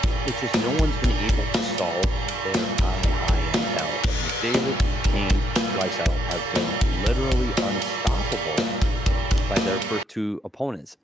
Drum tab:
CC |--------|--------|x-------|--------|
RD |xxxxxxxx|xxxxxxxx|-xxxxxxx|xxxxxxxx|
SD |--o---o-|--o---o-|--o---o-|--o---o-|
BD |o--ooo--|o--ooo--|o--ooo--|o--ooo--|

CC |--------|
RD |xxxxxxxx|
SD |--o---o-|
BD |o--ooo--|